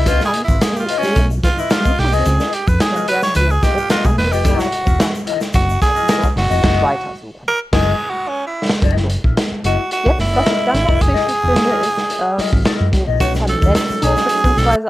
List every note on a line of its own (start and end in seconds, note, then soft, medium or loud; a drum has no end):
0.06 0.18 C#2 loud
0.06 0.22 F4 medium
0.06 0.25 F4 medium
0.06 0.22 B4 loud
0.06 0.20 D#5 loud
0.06 kick loud
0.06 closed hi-hat loud
0.06 shaker medium
0.21 muted clean electric guitar stroke soft
0.21 snare soft
0.21 shaker medium
0.25 0.42 G#4 medium
0.34 muted clean electric guitar stroke soft
0.34 closed hi-hat medium
0.44 0.64 E4 medium
0.44 shaker medium
0.48 0.59 G#1 medium
0.48 0.60 F4 medium
0.48 0.60 B4 medium
0.48 0.59 F5 medium
0.48 kick medium
0.61 0.78 G#4 medium
0.61 snare loud
0.61 closed hi-hat loud
0.61 shaker medium
0.76 0.81 G4 medium
0.76 muted clean electric guitar stroke medium
0.76 shaker medium
0.80 0.99 F4 medium
0.89 1.04 F4 medium
0.89 1.03 B4 medium
0.89 1.02 D#5 medium
0.89 closed hi-hat loud
0.98 1.25 C#4 medium
1.02 muted clean electric guitar stroke soft
1.02 snare soft
1.02 shaker medium
1.15 1.38 B1 loud
1.15 muted clean electric guitar stroke soft
1.15 kick medium
1.15 closed hi-hat medium
1.15 shaker medium
1.31 muted clean electric guitar stroke soft
1.31 shaker soft
1.43 1.60 F4 medium
1.43 kick medium
1.43 snare soft
1.43 closed hi-hat medium
1.43 shaker soft
1.58 1.73 E4 medium
1.58 1.69 F4 medium
1.58 1.70 B4 medium
1.58 1.71 D#5 medium
1.58 shaker medium
1.70 1.91 F4 medium
1.70 2.01 F4 loud
1.70 1.92 B4 medium
1.70 1.92 D#5 loud
1.70 snare loud
1.70 closed hi-hat medium
1.70 shaker medium
1.85 kick medium
1.85 shaker medium
1.98 2.13 B1 medium
1.98 2.15 G4 loud
1.98 snare soft
1.98 open hi-hat medium
2.12 2.23 C2 medium
2.12 2.24 F4 medium
2.12 2.55 G#4 medium
2.12 2.24 B4 medium
2.12 2.23 D#5 medium
2.12 shaker medium
2.26 2.37 C#2 loud
2.26 muted clean electric guitar stroke soft
2.26 closed hi-hat medium
2.26 shaker medium
2.40 2.52 F4 medium
2.40 2.53 B4 medium
2.40 2.53 D#5 medium
2.40 snare soft
2.40 shaker medium
2.53 2.69 G4 medium
2.53 muted clean electric guitar stroke medium
2.53 closed hi-hat medium
2.67 2.78 F2 medium
2.67 2.80 B4 medium
2.67 muted clean electric guitar stroke soft
2.67 kick medium
2.67 shaker medium
2.80 3.06 G#4 loud
2.80 muted clean electric guitar stroke soft
2.80 snare loud
2.80 closed hi-hat loud
2.80 shaker medium
2.95 3.07 F4 medium
2.95 3.07 B4 medium
2.95 3.08 D#5 medium
2.95 shaker medium
3.08 3.22 B4 loud
3.08 muted clean electric guitar stroke soft
3.08 closed hi-hat loud
3.22 3.35 C#5 loud
3.22 muted clean electric guitar stroke soft
3.22 snare soft
3.22 shaker medium
3.35 3.57 C#2 loud
3.35 3.53 B4 loud
3.35 muted clean electric guitar stroke soft
3.35 closed hi-hat medium
3.35 shaker medium
3.50 3.65 G#4 loud
3.50 muted clean electric guitar stroke medium
3.50 shaker soft
3.62 3.74 F4 medium
3.62 3.90 G4 loud
3.62 3.75 B4 medium
3.62 3.75 D#5 medium
3.62 kick medium
3.62 snare soft
3.62 closed hi-hat medium
3.62 shaker medium
3.77 3.89 F4 medium
3.77 3.88 B4 medium
3.77 3.88 F5 medium
3.77 shaker medium
3.90 4.05 F4 medium
3.90 4.07 F4 loud
3.90 4.06 B4 medium
3.90 4.06 D#5 medium
3.90 snare loud
3.90 closed hi-hat medium
3.90 shaker medium
4.04 4.15 B1 medium
4.04 4.17 G#4 medium
4.04 kick medium
4.04 shaker medium
4.18 4.32 E1 medium
4.18 4.34 B4 loud
4.18 muted clean electric guitar stroke soft
4.18 snare soft
4.18 open hi-hat medium
4.31 4.45 F1 medium
4.31 4.43 F4 medium
4.31 4.61 G4 medium
4.31 4.43 B4 medium
4.31 4.42 D#5 medium
4.31 shaker medium
4.45 4.56 F#1 loud
4.45 4.65 E4 loud
4.45 4.59 A#4 medium
4.45 4.58 D#5 loud
4.45 kick loud
4.45 closed hi-hat loud
4.45 shaker medium
4.59 5.15 F#4 medium
4.59 muted clean electric guitar stroke soft
4.59 snare soft
4.59 shaker medium
4.72 muted clean electric guitar stroke soft
4.72 closed hi-hat medium
4.86 4.97 E1 medium
4.86 4.98 E4 medium
4.86 4.98 A#4 medium
4.86 4.97 E5 medium
4.86 kick medium
4.86 shaker medium
5.00 snare loud
5.00 closed hi-hat medium
5.00 shaker medium
5.13 muted clean electric guitar stroke medium
5.13 shaker medium
5.26 5.42 E4 medium
5.26 5.41 A#4 medium
5.26 5.40 D#5 medium
5.26 closed hi-hat loud
5.41 muted clean electric guitar stroke soft
5.41 snare soft
5.41 shaker medium
5.53 5.76 F#1 loud
5.53 5.80 F#4 loud
5.53 muted clean electric guitar stroke soft
5.53 kick medium
5.53 closed hi-hat medium
5.53 shaker medium
5.69 muted clean electric guitar stroke soft
5.69 shaker medium
5.81 6.33 G#4 loud
5.81 kick medium
5.81 snare soft
5.81 closed hi-hat medium
5.81 shaker medium
5.96 6.08 E4 medium
5.96 6.08 A#4 medium
5.96 6.09 D#5 medium
5.96 shaker medium
6.08 6.24 E4 medium
6.08 6.24 A#4 medium
6.08 6.25 D#5 loud
6.08 snare loud
6.08 closed hi-hat loud
6.08 shaker medium
6.23 kick medium
6.23 shaker medium
6.36 6.48 F#1 loud
6.36 7.15 F#4 loud
6.36 muted clean electric guitar stroke soft
6.36 snare soft
6.36 open hi-hat medium
6.50 6.63 F1 medium
6.50 6.62 E4 medium
6.50 6.62 A#4 medium
6.50 6.61 D#5 medium
6.50 shaker medium
6.63 6.83 F#1 loud
6.63 6.83 E4 loud
6.63 6.83 A#4 loud
6.63 6.82 D#5 loud
6.63 kick loud
6.63 snare loud
6.63 crash medium
7.48 7.60 A#4 loud
7.72 7.92 F#1 loud
7.72 7.92 E4 loud
7.72 8.11 G#4 loud
7.72 7.92 A#4 loud
7.72 7.92 D#5 loud
7.72 kick loud
7.72 snare loud
7.72 crash medium
8.10 8.29 F#4 medium
8.28 8.46 C#4 medium
8.47 8.72 E4 medium
8.69 snare loud
8.82 9.15 F#1 loud
8.82 9.03 E4 medium
8.82 8.97 A#4 medium
8.82 8.96 D#5 medium
8.82 kick loud
8.82 closed hi-hat medium
8.97 muted clean electric guitar stroke soft
8.97 snare soft
9.10 muted clean electric guitar stroke soft
9.10 closed hi-hat medium
9.24 9.34 A#1 medium
9.24 9.36 E4 soft
9.24 9.35 A#4 medium
9.24 9.35 E5 medium
9.24 kick medium
9.37 muted clean electric guitar stroke soft
9.37 snare loud
9.37 closed hi-hat loud
9.52 muted fingered electric bass stroke soft
9.52 muted clean electric guitar stroke soft
9.64 9.76 F#1 loud
9.64 9.80 E4 medium
9.64 9.90 F#4 medium
9.64 9.78 A#4 medium
9.64 9.77 D#5 medium
9.64 closed hi-hat loud
9.78 muted clean electric guitar stroke soft
9.91 10.18 F#4 medium
9.91 muted clean electric guitar stroke soft
9.91 closed hi-hat medium
10.06 muted clean electric guitar stroke medium
10.06 kick medium
10.19 10.41 F#1 medium
10.19 11.03 E4 loud
10.19 snare soft
10.19 open hi-hat medium
10.33 10.44 E4 medium
10.33 10.45 A#4 medium
10.33 10.46 D#5 medium
10.45 10.61 E4 medium
10.45 10.62 A#4 loud
10.45 10.62 D#5 loud
10.45 snare loud
10.45 closed hi-hat medium
10.73 10.85 G#1 medium
10.73 muted clean electric guitar stroke soft
10.73 snare soft
10.73 closed hi-hat medium
10.87 10.99 F1 medium
10.87 10.99 E4 medium
10.87 10.99 A#4 medium
10.87 10.99 D#5 medium
10.87 kick loud
11.00 11.13 F#1 medium
11.00 12.66 G#4 loud
11.00 muted clean electric guitar stroke soft
11.00 kick loud
11.00 closed hi-hat loud
11.14 11.26 E4 medium
11.14 11.27 A#4 medium
11.14 11.27 D#5 medium
11.14 snare soft
11.27 muted clean electric guitar stroke soft
11.27 closed hi-hat medium
11.42 11.54 E1 medium
11.42 muted clean electric guitar stroke soft
11.56 snare loud
11.56 closed hi-hat loud
11.69 11.82 E4 medium
11.69 11.82 A#4 medium
11.69 11.83 D#5 medium
11.83 muted clean electric guitar stroke soft
11.83 closed hi-hat loud
11.97 muted clean electric guitar stroke soft
11.97 snare soft
12.10 muted clean electric guitar stroke soft
12.10 closed hi-hat medium
12.25 muted clean electric guitar stroke soft
12.38 12.50 E4 medium
12.38 12.51 A#4 medium
12.38 12.51 D#5 medium
12.38 muted fingered electric bass stroke soft
12.38 snare soft
12.38 open hi-hat medium
12.52 12.63 G#1 medium
12.52 12.63 E4 medium
12.52 12.64 A#4 medium
12.52 12.63 E5 medium
12.52 kick medium
12.65 12.86 E4 medium
12.65 12.86 A#4 loud
12.65 12.86 D#5 medium
12.65 snare loud
12.65 closed hi-hat medium
12.80 12.90 F#2 medium
12.93 kick medium
12.93 snare soft
12.93 closed hi-hat medium
13.07 13.20 A#1 medium
13.07 13.19 E4 soft
13.07 13.19 A#4 medium
13.07 13.18 D#5 medium
13.20 13.53 B1 loud
13.20 14.76 F#3 medium
13.20 14.76 A3 medium
13.20 14.76 C#4 medium
13.20 14.76 D#4 medium
13.20 13.36 D#4 medium
13.20 13.33 F#4 loud
13.20 13.34 A4 medium
13.20 13.33 C#5 loud
13.20 kick loud
13.20 closed hi-hat medium
13.20 shaker medium
13.34 muted clean electric guitar stroke soft
13.34 snare soft
13.34 shaker medium
13.47 13.74 A4 medium
13.47 muted clean electric guitar stroke soft
13.47 closed hi-hat medium
13.62 13.73 D#2 medium
13.62 13.74 D#4 medium
13.62 13.73 A4 medium
13.62 13.73 D#5 medium
13.62 kick medium
13.62 shaker soft
13.75 14.04 A4 loud
13.75 snare loud
13.75 closed hi-hat medium
13.75 shaker medium
13.90 muted fingered electric bass stroke soft
13.90 muted clean electric guitar stroke soft
13.90 shaker medium
14.02 14.14 B1 loud
14.02 14.18 D#4 medium
14.02 14.59 G#4 loud
14.02 14.17 A4 medium
14.02 14.16 C#5 loud
14.02 closed hi-hat medium
14.02 shaker medium
14.17 muted clean electric guitar stroke soft
14.17 snare soft
14.17 shaker medium
14.29 muted clean electric guitar stroke soft
14.29 closed hi-hat medium
14.29 shaker medium
14.44 muted clean electric guitar stroke soft
14.44 kick medium
14.44 shaker medium
14.57 14.76 B1 medium
14.57 14.76 A4 loud
14.57 snare soft
14.57 open hi-hat medium
14.57 shaker medium
14.72 14.76 C#5 medium
14.72 shaker medium